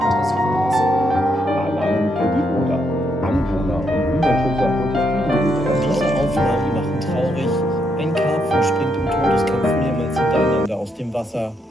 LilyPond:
<<
  \new Staff \with { instrumentName = "Grand piano" } { \time 6/8 \key g \minor \tempo 4. = 57 << { bes''8 bes''8 a''8 g''8 d''8 ees''8 | f''4. r4 ees''8 | g''8 g''8 f''8 d''8 c''8 d''8 | g''2 r8 ees''8 |
g''8. f''16 g''8 ees''8. g''16 ees''8 | } \\ { f''4. bes'4. | bes'4. r4. | ees''4. fis'4. | bes'2 r8 g'8 |
bes'8. a'16 bes'8 g'8. bes'16 g'8 | } >> }
  \new Staff \with { instrumentName = "Grand piano" } { \clef bass \time 6/8 \key g \minor g,8 d8 bes8 g,8 ees8 g8 | f,8 c8 bes8 g,8 d8 bes8 | c8 g8 c'8 d8 a8 d8 | g,8 d8 f8 bes4. |
g,4 <g bes g'>8 ees,4 <g c' ees'>8 | }
>>